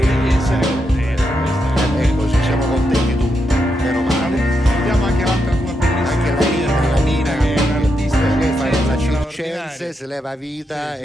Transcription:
<<
  \new Staff \with { instrumentName = "Synth keys" } { \time 4/4 \key bes \major \tempo 4 = 104 r1 | <c' d' f' bes' c''>4. r8 <d' f' bes' c''>4 <d' f' bes' c''>4 | <d' f' bes' c''>4. r8 <d' f' bes' c''>4 <d' f' bes' c''>8 <ees g' bes' d''>8~ | <ees g' bes' d''>4 r4 <ees' g' bes' d''>4 <ees' g' bes' d''>4 | }
  \new Staff \with { instrumentName = "Soft synth lead" } { \time 4/4 \key bes \major c'2 r4 d'8 ees'8 | c'4 bes4 c'8 c'4 bes8~ | bes2~ bes8 r4. | ees'8 d'4. c'4 bes8 bes8 | }
  \new Staff \with { instrumentName = "Clean electric guitar" } { \clef bass \time 4/4 \key bes \major <c g bes ees'>2 <c g bes ees'>2 | <bes, d f c' d'>2 <bes, d f c' d'>8 <f c' d'>4 <f c' d'>8 | <bes, d f c' d'>2 <bes, d f c' d'>4. <c g bes>8~ | <c g bes>2 <c g bes ees'>8 <g bes ees'>4. | }
  \new Staff \with { instrumentName = "Fingered electric bass" } { \clef bass \time 4/4 \key bes \major c,8. bes,,16 d,8 c,8 r16 ees,16 g,16 c,8 ees,16 a,,8 | bes,,8. d,16 c,8 bes,,8 f,8 d,8 d,8 c,8 | bes,,8. c,16 bes,,8 d,8 f,8 bes,,8 d,8 c,8~ | c,8. g,,16 bes,,8 a,,8 g,,8 d,8 c,8 c,8 | }
  \new DrumStaff \with { instrumentName = "Drums" } \drummode { \time 4/4 <hh bd>8 <hh bd>16 <hh bd>16 sn8 <hh bd>16 hh16 <hh bd>8 hh16 hh16 sn16 hh16 <hh bd>16 hh16 | <hh bd>16 hh16 hh16 <hh bd>16 sn16 hh16 <hh bd>16 hh16 <hh bd>8 hh16 hh16 sn8 hh16 hh16 | <hh bd>8 <hh bd>16 <hh bd>16 sn8 <hh bd>16 hh16 <hh bd>8 hh16 hh16 sn8 hh16 hh16 | <hh bd>8 hh16 <hh bd>16 sn16 hh16 <hh bd>16 hh16 <hh bd>16 hh16 hh16 hh16 sn16 hh16 hh16 hh16 | }
>>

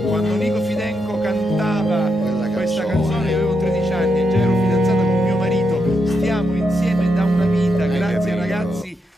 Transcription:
<<
  \new Staff \with { instrumentName = "Grand piano" } { \time 4/4 \key ees \dorian \tempo 4 = 82 aes,8 c''8 des''8 c''8 ees8 c''8 des''8 c''8 | ees,8 bes'8 c''8 bes'8 bes,8 bes'8 c''8 bes'8 | des,8 des''8 ees''8 des''8 aes,8 des''8 ees''8 des''8 | }
  \new Staff \with { instrumentName = "Cello" } { \clef bass \time 4/4 \key ees \dorian aes1 | ges1 | f2.~ f8 r8 | }
>>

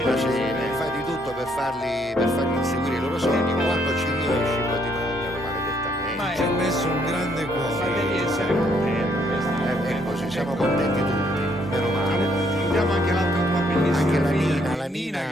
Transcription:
<<
  \new Staff \with { instrumentName = "Saxophone section" } { \time 6/8 \key bes \major \tempo 4. = 57 << { g'2~ g'8 r8 | f'8 g'8 a'8 g'8 c''4 | a'8 bes'4 g'4 r8 | f'8 g'8 a'8 bes'4. |
g'2~ g'8 r8 | e'8 g'8 a'8 bes'4. | g'2~ g'8 r8 | } \\ { <bes e'>2~ <bes e'>8 r8 | <bes c'>4. <c' ees'>8 <ees' a'>4 | <d' f'>8 <d' g'>4 d'4. | <a d'>4. <d' f'>4. |
<b d'>2~ <b d'>8 r8 | <a bes>4. <d' e'>4. | <bes d'>2~ <bes d'>8 r8 | } >> }
  \new Staff \with { instrumentName = "Grand piano" } { \time 6/8 \key bes \major << { r2 bes''16 g''16 e''8 | r2. | r2. | r2. |
r2. | r2. | r2. | } \\ { <c, c bes c' e' g' c''>2. | <f,, f, a bes c' ees' f' c''>4. <f,, f, aes a ees' f' g' c''>4. | <bes,, bes, bes d' f' g' c'' d''>2. | <bes,, bes, c' d' f' c'' a''>2. |
<g,, g, a d' f' g' bes' b'>2. | <g,, g, bes, d' e' c'' a''>2. | <f,, f, d' f' bes'>4. <f,, f, ees g d' f' a'>4. | } >> }
  \new Staff \with { instrumentName = "Tonewheel organ" } { \time 6/8 \key bes \major r2. | r2. | r2. | <c d c' d' c''>2. |
<f a b g'>2. | <g, ees e g c' d' g'>2. | <f, d f bes f'>4. <ees g d' f' a'>4. | }
>>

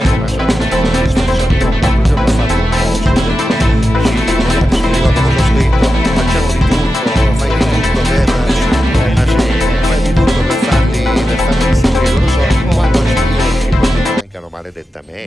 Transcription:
<<
  \new Staff \with { instrumentName = "Synth stab" } { \time 4/4 \key a \minor \tempo 4 = 135 <c' e' a'>16 r8 <c' e' b'>16 r8 <c' e' a'>16 r16 <c' e' a'>8. <c' e' c''>16 r8 <c' e' a'>16 r16 | <c' e' a'>16 r8 <c' e' b'>16 r8 <c' e' a'>16 r16 <c' e' a'>8. <c' e' c''>16 r8 <c' e' a'>16 r16 | <c' e' a'>16 r8 <c' e' b'>16 r8 <c' e' a'>16 r16 <c' e' a'>8. <c' e' c''>16 r8 <c' e' a'>16 r16 | <c' e' a'>16 r8 <c' e' b'>16 r8 <c' e' a'>16 r16 <c' e' a'>8. <c' e' c''>16 r8 <c' e' a'>16 r16 |
<c' e' a'>16 r8 <c' e' b'>16 r8 <c' e' a'>16 r16 <c' e' a'>8 <c' e' g'>16 r8 <c' e' a'>16 <c' e' a'>16 r16 | <c' e' a'>16 r8 <c' e' b'>16 r8 <c' e' a'>16 r16 <c' e' a'>8. <c' e' c''>16 r8 <c' e' a'>16 r16 | <c' e' a'>16 r8 <c' e' b'>16 r8 <c' e' a'>16 r16 <c' e' a'>8. <c' e' c''>16 r8 <c' e' a'>16 r16 | <c' e' a'>16 r8 <c' e' b'>16 r8 <c' e' a'>16 r16 <c' e' a'>8. <c' e' c''>16 r8 <c' e' a'>16 r16 | }
  \new Staff \with { instrumentName = "String section" } { \time 4/4 \key a \minor << { c'1 | e'1~ | e'1~ | e'1~ |
e'1 | c'1~ | c'1~ | c'1 | } \\ { <e a>1~ | <e a>1~ | <e a>1~ | <e a>1~ |
<e a>1~ | <e a>1~ | <e a>1~ | <e a>1 | } >> }
  \new Staff \with { instrumentName = "Distorted electric guitar" } { \time 4/4 \key a \minor a16 r4 a8. g16 r16 c'16 r16 c'16 a16 r16 a16 | a16 r4 a8. g16 r8. e'16 d'8 g16 | a16 r4 a8. g16 r8. e'16 d'8 g16 | a16 r4 a8. g16 r8. e'16 d'8 g16 |
a16 r4 a8. g16 r8. e'16 d'16 r16 g16 | a16 r4 a8. g16 r8. e'16 d'8 g16 | a16 r4 a8. g16 r8. e'16 d'8 g16 | a16 r4 a8. g16 r8. e'16 d'8 g16 | }
  \new Staff \with { instrumentName = "Detuned saw bass" } { \clef bass \time 4/4 \key a \minor a,,4. e,,4 e,,4 e,,8 | a,,4. e,,2 r8 | a,,4. e,,4 e,,4 c,8 | a,,4. e,,2 r8 |
a,,4. e,,4 e,,4 c,8 | a,,4. e,,2 r8 | a,,4. e,,4 e,,4 c,8 | a,,4. e,,2 r8 | }
  \new DrumStaff \with { instrumentName = "Drums" } \drummode { \time 4/4 <hh bd>8 hh8 <hh sn>16 hh16 hh16 sn16 hh16 bd16 <hh sn>16 hh16 hh16 bd16 hh8 | <hh bd>8 <hh bd>8 <hh sn>8 hh8 hho8 hh16 bd16 <hh sn>8 hh16 sn16 | <hh bd>8 hh8 <hh sn>16 hh16 hh16 sn16 hh16 bd16 <hh sn>16 hh16 hh16 bd16 hh8 | <hh bd>8 <hh bd>8 <hh sn>8 <hh sn>16 <hh sn>16 hho8 hh16 bd16 <hh sn>8 hh16 sn16 |
<hh bd>8 hh8 <hh sn>16 hh16 hh16 sn16 hh16 bd16 <hh sn>8 <hh sn>16 hh16 <hh sn>8 | <hh bd>8 <hh bd>8 <hh sn>8 hh8 hho8 hh16 bd16 <hh sn>8 hh16 sn16 | <hh bd>8 hh8 <hh sn>16 hh16 hh16 sn16 hh16 bd16 <hh sn>16 hh16 hh16 bd16 hh8 | <hh bd>8 <hh bd>8 <hh sn>8 hh8 hho8 hh16 bd16 <hh sn>8 hh16 sn16 | }
>>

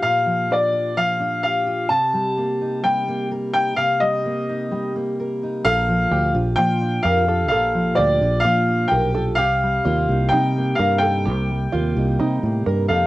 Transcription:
<<
  \new Staff \with { instrumentName = "Upright piano" } { \time 4/4 \key c \dorian \tempo 4 = 128 f''4 d''4 f''4 f''4 | a''2 g''4 r8 g''8 | f''8 ees''2 r4. | f''4. r8 g''4 f''4 |
f''4 d''4 f''4 g''8. r16 | f''2 g''4 f''8 g''8~ | g''2. r8 f''8 | }
  \new Staff \with { instrumentName = "Five-string banjo" } { \time 4/4 \key c \dorian r1 | r1 | r1 | a'4 g'4 f'4 bes'8 a'8 |
a'4 g'4 f'4 bes'8 a'8 | g'4 f'4 ees'4 bes'8 a'8 | g'4 f'4 ees'4 bes'8 a'8 | }
  \new Staff \with { instrumentName = "Steel-string acoustic guitar" } { \time 4/4 \key c \dorian << { g'4 d'8 f'4 d'8 g'8 f'8 | r4 bes8 ees'4 bes8 bes'8 ees'8 | r4 bes8 ees'4 bes8 bes'8 ees'8 | r4 d'8 f'4 d'8 g'8 f'8 |
r4 d'8 f'4 d'8 g'8 f'8 | r4 bes8 ees'4 bes8 bes'8 ees'8 | r4 bes8 ees'4 bes8 bes'8 ees'8 | } \\ { <bes, f>8 f4. f2 | c8 g4. g2 | c8 g4. g2 | bes,8 f4. f2 |
bes,8 f4. f2 | c8 g4. g2 | c8 g4. g2 | } >> }
  \new Staff \with { instrumentName = "Fingered electric bass" } { \clef bass \time 4/4 \key c \dorian r1 | r1 | r1 | bes,,4 d,8 bes,,8 bes,4 f,4 |
bes,,4 d,8 bes,,8 bes,4 ces,4 | c,4 ees,8 c,8 c4 g,4 | c,4 ees,8 c,8 c8 a,8 g,8 f,8 | }
>>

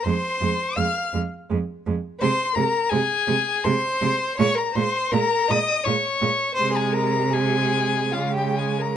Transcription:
<<
  \new Staff \with { instrumentName = "Violin" } { \time 3/4 \key f \minor \tempo 4 = 82 c'''4 f'''8 r4. | \key aes \major c'''8 bes''8 aes''4 c'''4 | des'''16 bes''16 c'''8 bes''8 ees'''8 des'''4 | c'''16 aes''16 bes''8 aes''4 f''16 g''16 aes''16 bes''16 | }
  \new Staff \with { instrumentName = "Violin" } { \time 3/4 \key f \minor c''4 f''8 r4. | \key aes \major c''8 bes'8 aes'4 c''4 | des''16 bes'16 c''8 bes'8 ees''8 des''4 | c''16 aes'16 bes'8 aes'4 f'16 g'16 aes'16 bes'16 | }
  \new Staff \with { instrumentName = "Viola" } { \clef bass \time 3/4 \key f \minor aes8 aes8 aes8 aes8 aes8 aes8 | \key aes \major aes8 aes8 aes8 aes8 aes8 aes8 | aes8 aes8 aes8 aes8 aes8 aes8 | aes4 aes4 aes4 | }
  \new Staff \with { instrumentName = "Cello" } { \clef bass \time 3/4 \key f \minor f,8 f,8 f,8 f,8 f,8 f,8 | \key aes \major c8 c8 c8 c8 c8 c8 | bes,8 bes,8 bes,8 bes,8 bes,8 bes,8 | c2 des4 | }
>>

